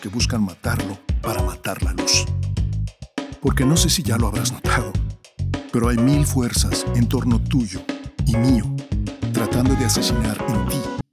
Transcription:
0.20 G#1, kick, closed hi-hat
0.34 closed hi-hat
0.49 closed hi-hat
0.64 F#1, closed hi-hat
0.79 snare, closed hi-hat
0.93 closed hi-hat
1.09 kick, closed hi-hat
1.23 F#4 B4 D#5, closed hi-hat
1.39 kick, closed hi-hat
1.54 closed hi-hat
1.69 closed hi-hat
1.82 kick, closed hi-hat
1.98 F#4 B4 C#5, snare, closed hi-hat
2.13 F#1, closed hi-hat
2.27 F#1, closed hi-hat
2.43 G1, closed hi-hat
2.57 G#1, kick, closed hi-hat
2.73 closed hi-hat
2.87 closed hi-hat
3.02 muted fingered electric bass stroke, closed hi-hat
3.18 snare, closed hi-hat
3.32 muted fingered electric bass stroke, closed hi-hat
3.47 C#2, kick, closed hi-hat
3.62 F#4 B4 C#5, closed hi-hat
3.77 B1, kick, closed hi-hat
3.91 closed hi-hat
4.05 G#2, closed hi-hat
4.20 kick, closed hi-hat
4.35 B2, snare, closed hi-hat
4.50 closed hi-hat
4.64 G1 F#4 B4 C#5, kick, closed hi-hat
4.81 closed hi-hat
4.95 G#1, kick, closed hi-hat
5.10 closed hi-hat
5.24 closed hi-hat
5.39 F#1, closed hi-hat
5.54 snare, closed hi-hat
5.69 closed hi-hat
5.84 kick, closed hi-hat
5.97 F#4 B4 D#5, closed hi-hat
6.13 F#1, kick, closed hi-hat
6.27 closed hi-hat
6.43 closed hi-hat
6.56 F#1, kick, closed hi-hat
6.71 F#4 B4 C#5, snare, closed hi-hat
6.87 B1, closed hi-hat
7.01 G#1, closed hi-hat
7.16 A1, closed hi-hat
7.31 A#1, kick, closed hi-hat
7.46 closed hi-hat
7.60 closed hi-hat
7.75 muted fingered electric bass stroke, snare, closed hi-hat
7.89 snare, closed hi-hat
8.04 muted fingered electric bass stroke, closed hi-hat
8.19 C#2, kick, closed hi-hat
8.33 F4 G#4 C#5, closed hi-hat
8.48 A#2, kick, closed hi-hat
8.63 C#3, closed hi-hat
8.78 snare, closed hi-hat
8.92 G#2, kick, closed hi-hat
9.07 snare, closed hi-hat
9.22 A#2, snare, closed hi-hat
9.36 F4 G#4 C#5, snare, closed hi-hat
9.51 G1, snare, closed hi-hat
9.65 G#1 G#2 D#3 G#3 G#4, kick, crash, ride
9.81 ride
9.95 F#3 A#3 B3 C#4 F#4 B4 D#5, muted clean electric guitar stroke, ride
10.10 C#2 F#3 B3 C#4 B4, kick, snare, ride
10.25 B3 C#4, snare, ride
10.39 G#2 D#3 G#3 F#4 G#4 B4 C#5, muted fingered electric bass stroke, ride
10.54 B1 F#3 A#3 B3 C#4 B4, muted clean electric guitar stroke, ride
10.68 F#3 F#4 B4 C#5, ride
10.84 B3 C#4 B4, muted fingered electric bass stroke, ride

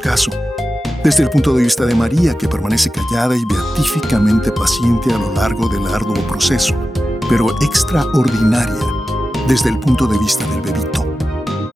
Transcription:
0.05 G#1 G4 G#4 C5, kick, closed hi-hat
0.32 G#1 C5, closed hi-hat
0.58 G#1 F5, closed hi-hat
0.85 A#1, snare, closed hi-hat
0.98 G4 G#4 C5
1.11 C#2 D#5, closed hi-hat
1.38 D#2 D#4 G4 A#4 C5, kick, closed hi-hat
1.64 closed hi-hat
1.78 D#2 D#4 G4 C5
1.91 D#2, snare, closed hi-hat
2.17 D#2 D#4 G4 A#4, kick, closed hi-hat
2.44 D#2, kick, closed hi-hat
2.70 D#2, closed hi-hat
2.97 C6, kick, snare
3.50 F1 C3 F3 G#3 C4 F4 G#4 C5 D#6, kick, closed hi-hat, crash
3.63 G#4
3.77 F4, closed hi-hat
3.90 C4 F4 G#4 C5
4.03 F1 F4 F6, snare, closed hi-hat
4.30 F1 C4 F4 G#4 C5, closed hi-hat
4.56 F1 G#4 C6, kick, closed hi-hat
4.70 G#4
4.83 F1 C4 F4 G#4 C5, closed hi-hat
4.96 F4
5.09 G#1 C4 F4 G#4 C5 A#5, snare, closed hi-hat
5.23 D#4
5.36 G1 F4, kick, closed hi-hat
5.49 D#4
5.63 F1 C4 F4 G#4 C5 C6, kick, closed hi-hat
5.76 G#4
5.89 F4, closed hi-hat
6.02 C4 F4 G#4 C5
6.15 F1 F4, snare, closed hi-hat
6.42 F1 C4 F4 G#4 C5, closed hi-hat
6.69 F1 G#4, kick, closed hi-hat
6.82 G#4
6.95 F1 C4 F4 G#4 C5, kick, closed hi-hat
7.09 F4
7.22 G#1 C4 F4 G#4 C5 C6, snare, closed hi-hat
7.35 D#4
7.48 G1 F4 C#6, closed hi-hat
7.62 D#4
7.75 G#1 D#3 D#4 G4 G#4 C5 D#6, kick, closed hi-hat
7.88 G#4
8.01 F4, closed hi-hat
8.15 D#4 G4 G#4 C5
8.28 G#1 D#4 F6, snare, closed hi-hat
8.55 G#1 D#4 G4 G#4 C5, closed hi-hat
8.81 G#1 G4 C6, kick, closed hi-hat
8.94 G4
9.08 G#1 D#4 F4 G4 G#4 C5, closed hi-hat
9.21 F4
9.34 C2 D#4 G4 G#4 C5 A#5, snare, closed hi-hat
9.48 D#4
9.61 C#2 F4 A#5, kick, closed hi-hat
9.74 D#4
9.87 D#2 A#3 D#4 G4 A#4 C5 C6, kick, closed hi-hat
10.01 F4
10.14 D#4, closed hi-hat
10.27 D#4 G4 A#4 C5
10.40 D#2 D#4, snare, closed hi-hat
10.67 D#2 D#4 G4 A#4 C5, closed hi-hat
10.94 D#2 G4, kick, closed hi-hat
11.07 G4
11.20 D#2 D#4 F4 G4 A#4 D#5, kick, closed hi-hat
11.34 F4
11.47 G2 D#4 G4 A#4 C5 D#6, snare, closed hi-hat
11.60 D#4

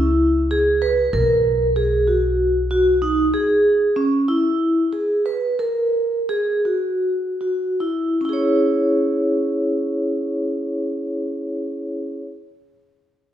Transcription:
Already playing: C#2 E4
0.51 G#4
0.82 B4
1.13 B1 A#4
1.76 G#4
2.07 F#4
2.71 F#4
3.02 D#4
3.34 G#4
3.96 C#4
4.28 E4
4.93 G#4
5.26 B4
5.59 A#4
6.29 G#4
6.65 F#4
7.41 F#4
7.80 E4
8.21 C#4 E4
8.29 G#4
8.33 C#5

